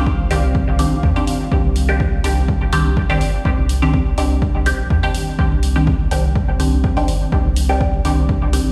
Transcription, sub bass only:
Already playing: C2
0.31 C2
0.92 A#1
1.03 D#2
1.52 C2
2.24 C2
2.73 C2
3.21 G1
3.45 C2
4.18 C2
4.79 A#1
4.90 D#2
5.39 C2
6.11 C2
6.60 C2
7.08 G1
7.32 C2
8.05 C2
8.66 A#1

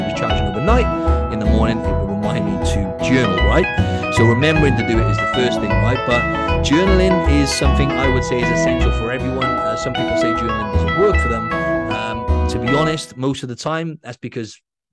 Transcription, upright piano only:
0.14 C#5 E5 A5
0.29 B4 E5 G#5
0.54 B4 E5 G#5
0.68 B4 E5 G#5
0.92 B4 E5 G#5
1.05 B4 E5 G#5
1.30 B4 E5 G#5
1.44 B4 E5 G#5
1.69 B4 E5 G#5
1.83 B4 E5 B5
2.07 B4 E5 G#5
2.21 B4 E5 G#5
2.44 B4 E5 G#5
2.60 B4 E5 G#5
2.83 B4 E5 G#5
2.99 B4 E5 G#5
3.23 B4 E5 G#5
3.37 B4 D#5 F#5
3.61 B4 D#5 F#5
3.76 B4 D#5 F#5
4.01 B4 D#5 F#5
4.15 B4 D#5 F#5
4.40 B4 D#5 F#5
4.54 B4 D#5 G#5
4.78 B4 D#5 F#5
4.93 C#5 E5 A5
5.17 C#5 E5 A5
5.31 C#5 E5 A5
5.55 C#5 E5 A5
5.69 C#5 E5 A5
5.93 C#5 E5 B5
6.07 C#5 A5
6.32 C#5 E5 A5
6.46 B4 E5 G#5
6.71 B4 E5 G#5
6.84 B4 E5 G#5
7.10 B4 E5 G#5
7.22 B4 E5 G#5
7.48 B4 E5 B5
7.63 B4 E5 G#5
7.88 B4 E5 G#5
8.01 B4 E5 G#5
8.27 B4 E5 G#5
8.40 B4 E5 F#5
8.64 B4 E5 G#5
8.78 B4 D#5 F#5
9.03 B4 D#5 F#5
9.18 B4 D#5 F#5
9.42 B4 D#5 G#5
9.56 B4 E5 G#5
9.80 B4 E5 G#5
9.96 B4 E5 G#5
10.20 B4 E5 B5
10.33 B4 E5 G#5
10.57 B4 E5 G#5
10.72 B4 E5 F#5
10.95 B4 E5 G#5
11.10 B4 E5 G#5
11.35 B4 E5 G#5
11.50 B4 E5 G#5
11.73 B4 E5 G#5
11.89 B4 D#5 F#5
12.12 B4 D#5 F#5
12.27 B4 D#5 F#5
12.51 B4 D#5 F#5
12.65 B4 E5 G#5

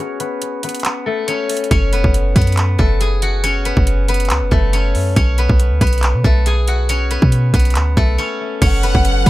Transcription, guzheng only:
Already playing: B3 F#4 G#4 B4 F#5 G#5
0.00 C#4 C#5
0.20 B3 B4
0.63 B3 B4
1.06 A3 A4
1.28 C#4 C#5
1.71 C#4 C#5
1.93 B3 B4
2.36 B3 B4
2.79 A3 A4
3.01 G#4 G#5
3.22 F#4 F#5
3.44 C#4 C#5
3.65 B3 B4
4.08 B3 B4
4.51 A3 A4
4.73 C#4 C#5
5.16 C#4 C#5
5.38 B3 B4
5.81 B3 B4
6.24 A3 A4
6.46 G#4 G#5
6.68 F#4 F#5
6.89 C#4 C#5
7.11 B3 B4
7.54 B3 B4
7.97 A3 A4
8.18 C#4 C#5
8.62 C#4 C#5
8.83 B3 B4
9.26 B4

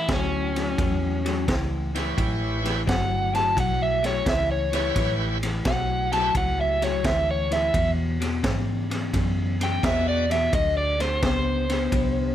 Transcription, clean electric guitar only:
0.08 A2 F#3
0.56 A2 F#3
0.78 A2 F#3
1.25 A2 F#3
1.48 A2 E3
1.95 A2 E3
2.17 A2 E3
2.64 A2 E3
2.86 A2 F#3
3.33 A2 F#3
3.56 A2 F#3
4.03 A2 F#3
4.26 A2 E3
4.72 A2 E3
4.96 A2 E3
5.43 A2 E3
5.66 A2 F#3
6.12 A2 F#3
6.35 A2 F#3
6.82 A2 F#3
7.04 A2 E3
7.51 A2 E3
7.73 E2 B2
8.20 E2 B2
8.43 E2 C#3
8.90 E2 C#3
9.13 E2 C#3
9.60 E2 C#3
9.83 E2 B2
10.30 E2 B2
10.53 D3 A3
11.00 D3 A3
11.22 D3 B3
11.70 D3 B3
11.92 D3 B3

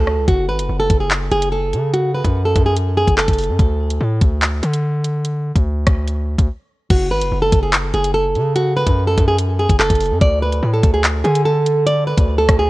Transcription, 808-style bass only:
Already playing: D2
0.18 C#2
0.28 F#1
0.49 G#1
0.59 F#1
0.69 F#1
0.90 F#1
1.32 F#1
1.73 C#3
2.25 F#2
2.56 F#2
3.07 F#1
3.28 F#1
3.49 F#2
3.59 D2
4.00 A2
4.21 D2
4.63 D3
5.56 D2
5.87 D2
6.38 D2
6.90 F#1
7.11 G#1
7.21 F#1
7.32 F#1
7.52 F#1
7.94 F#1
8.35 C#3
8.87 F#2
9.18 F#2
9.70 F#1
9.90 F#1
10.11 F#2
10.21 D2
10.63 A2
10.83 D2
11.25 D3
12.18 D2
12.49 D2

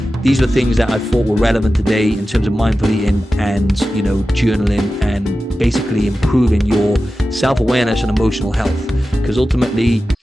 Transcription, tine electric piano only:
Already playing: F3 A3 B3 E4
0.28 F3 A3 B3 G4
0.39 A3 A#3 D4 F4
0.88 A3 A#3 D4 F4
1.36 A3 A#3 D4 G4
1.86 A3 A#3 D4 G4
2.35 A#3 D4 D#4 G4
2.83 A#3 D4 D#4 G4
3.32 A3 C#4 D#4 G#4
3.80 A3 C#4 D#4 A4
4.29 C4 D4 F4 A4
4.78 C4 D4 F4 G4
5.26 C4 D4 F4 A4
5.74 C4 D4 F4 G4
6.22 A#3 C#4 F4 G4
6.71 A#3 C#4 F4 G4
7.20 A#3 C#4 F4 A4
7.43 D#5
7.68 A#3 C#4 F4 A#4 F5
7.92 G5
8.17 A#3 C4 D4 G4
8.64 A#3 C4 D4 G4
9.13 A#3 C4 D4 G#4
9.62 A#3 C4 D4 G4
10.09 G#3 C4 D4 F4

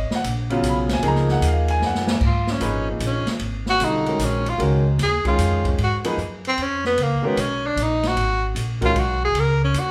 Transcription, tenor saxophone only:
2.26 F4
2.51 C#4
2.91 A#3
3.06 C#4
3.70 F#4
3.85 D#4
4.24 C#4
4.49 F4
5.03 G#4
5.28 F4
5.68 C#4
5.83 F#4
6.48 C4
6.62 C#4
6.86 B3
7.02 A#3
7.27 B3
7.40 C#4
7.67 D4
7.82 D#4
8.08 F#4
8.86 F4
9.00 F#4
9.25 G#4
9.40 A#4
9.64 C#4
9.80 F#4

